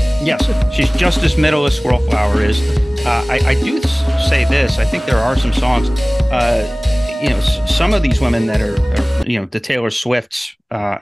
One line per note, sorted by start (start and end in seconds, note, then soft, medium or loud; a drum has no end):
0.00 0.17 G#1 medium
0.00 9.23 B3 medium
0.00 1.26 D#5 loud
0.00 9.23 A#5 medium
0.19 tambourine soft
0.39 0.78 G#1 medium
0.39 snare loud
0.39 open hi-hat medium
0.39 tambourine soft
0.62 kick medium
0.62 tambourine soft
0.81 1.21 G#1 medium
0.81 snare medium
0.81 open hi-hat medium
0.81 tambourine medium
0.94 snare medium
0.94 open hi-hat medium
1.04 snare medium
1.04 open hi-hat medium
1.04 tambourine soft
1.16 snare medium
1.16 open hi-hat medium
1.24 1.45 C#2 medium
1.24 1.70 B4 loud
1.24 kick loud
1.24 open hi-hat medium
1.24 tambourine soft
1.46 tambourine soft
1.67 2.12 A#4 medium
1.67 kick medium
1.67 open hi-hat medium
1.67 tambourine loud
1.89 3.21 C#2 loud
1.89 kick medium
1.89 tambourine soft
2.10 3.85 G#4 loud
2.10 snare loud
2.10 open hi-hat medium
2.10 tambourine medium
2.32 2.59 B3 medium
2.32 2.60 C#4 medium
2.32 2.60 E4 medium
2.32 2.60 G#4 medium
2.32 snare medium
2.32 tambourine soft
2.52 open hi-hat medium
2.52 tambourine medium
2.75 kick medium
2.75 tambourine soft
2.96 open hi-hat medium
2.96 tambourine soft
3.18 3.37 G#1 medium
3.18 tambourine soft
3.38 3.59 C#2 medium
3.38 open hi-hat medium
3.38 tambourine medium
3.61 3.78 B3 loud
3.61 3.78 C#4 medium
3.61 3.78 E4 medium
3.61 3.79 G#4 loud
3.61 tambourine soft
3.82 4.21 C#2 medium
3.82 4.70 E5 loud
3.82 snare loud
3.82 open hi-hat medium
3.82 tambourine medium
4.04 snare soft
4.04 tambourine soft
4.24 4.63 C#2 medium
4.24 snare soft
4.24 open hi-hat medium
4.24 tambourine medium
4.47 snare medium
4.47 tambourine soft
4.67 4.89 G#1 medium
4.67 5.54 D#5 loud
4.67 kick loud
4.67 open hi-hat medium
4.67 tambourine soft
4.90 snare soft
4.90 tambourine soft
5.10 kick medium
5.10 open hi-hat medium
5.10 tambourine medium
5.33 6.64 G#1 loud
5.33 snare medium
5.33 tambourine soft
5.54 snare loud
5.54 open hi-hat medium
5.54 tambourine medium
5.76 5.92 B3 medium
5.76 5.93 D#4 medium
5.76 5.93 F#4 medium
5.76 5.93 G#4 loud
5.76 tambourine soft
5.96 6.42 C#5 medium
5.96 open hi-hat medium
5.96 tambourine medium
6.19 kick medium
6.19 tambourine soft
6.40 8.15 D#5 loud
6.40 open hi-hat medium
6.40 tambourine medium
6.63 6.80 D#1 medium
6.63 tambourine soft
6.83 7.03 G#1 medium
6.83 open hi-hat medium
6.83 tambourine medium
7.06 tambourine soft
7.26 7.64 G#1 medium
7.26 snare loud
7.26 open hi-hat medium
7.26 tambourine soft
7.48 kick medium
7.48 tambourine soft
7.69 8.07 G#1 medium
7.69 snare soft
7.69 open hi-hat soft
7.69 tambourine medium
7.91 closed hi-hat soft
7.91 tambourine soft
8.11 8.31 C#2 loud
8.11 8.57 G#4 medium
8.11 kick loud
8.11 open hi-hat medium
8.11 tambourine soft
8.35 tambourine soft
8.54 8.99 B4 medium
8.54 kick medium
8.54 open hi-hat medium
8.54 tambourine medium
8.77 9.23 C#2 medium
8.77 kick medium
8.77 tambourine soft
8.96 9.23 C#5 loud
8.96 snare loud
8.96 open hi-hat medium
8.96 tambourine medium
9.19 9.23 B3 medium
9.19 9.23 C#4 medium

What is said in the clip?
yes, she's just as middle as Squirrel Flower is. Uh, I, I do say this. I think there are some songs. Uh, you know, some of these women that are, are, you know, the Taylor Swifts, uh,